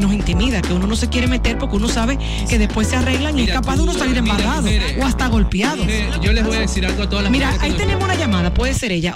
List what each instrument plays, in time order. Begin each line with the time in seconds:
Already playing: analog synth bass G1
0.01 closed hi-hat
0.20 analog synth bass G1, snare
0.33 analog synth bass D2, tonewheel organ B3 D4 F#4 A4, kick
0.51 closed hi-hat
0.64 snare, closed hi-hat
0.82 closed hi-hat
0.95 analog synth bass D2
1.04 closed hi-hat
1.14 lead electric guitar E4
1.26 analog synth bass A1, kick, closed hi-hat
1.45 tonewheel organ C#4 E4 G4 B4, snare
1.76 analog synth bass A1, closed hi-hat
1.79 closed hi-hat
1.82 closed hi-hat
1.86 snare, closed hi-hat
1.89 analog synth bass A1, closed hi-hat
1.94 closed hi-hat
1.98 closed hi-hat
2.03 closed hi-hat
2.38 closed hi-hat
2.51 kick, closed hi-hat
2.70 snare
2.83 analog synth bass E2, tonewheel organ C#4 E4 G4 B4
3.01 snare, closed hi-hat
3.14 snare, closed hi-hat
3.32 closed hi-hat
3.45 analog synth bass A1
3.63 closed hi-hat
3.76 kick, closed hi-hat
3.95 tonewheel organ C#4 E4 F#4 A#4, snare
3.96 snare
3.98 snare
4.00 snare
4.06 analog synth bass A#1, snare
4.26 closed hi-hat
4.38 analog synth bass A#1, snare, closed hi-hat
4.57 closed hi-hat
4.70 kick
4.88 analog synth bass A#1, closed hi-hat
5.01 closed hi-hat
5.19 snare, closed hi-hat
5.32 kick
5.64 snare, closed hi-hat
5.82 analog synth bass A#1, closed hi-hat
6.13 closed hi-hat
6.26 analog synth bass B1, kick, closed hi-hat
6.44 tonewheel organ C#4 D4 F#4 A4, snare
6.75 analog synth bass B1, closed hi-hat
6.89 analog synth bass B1, snare, closed hi-hat
7.20 lead electric guitar B4
7.38 lead electric guitar B4, closed hi-hat
7.51 kick, closed hi-hat
7.69 snare
7.82 analog synth bass F#2, tonewheel organ C#4 D4 F#4 A4, lead electric guitar A4
8.01 lead electric guitar A4, snare, closed hi-hat
8.14 lead electric guitar D5, snare, closed hi-hat
8.26 analog synth bass F2
8.32 lead electric guitar D5, closed hi-hat
8.45 analog synth bass B1
8.63 closed hi-hat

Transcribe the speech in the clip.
nos intimida, que uno no se quiere meter porque uno sabe que después se arreglan y es capaz de uno salir mira, embarrado mujeres. o hasta golpeado. Mujer, yo les voy a decir algo a todas las Mira, ahí tenemos una llamada, puede ser ella.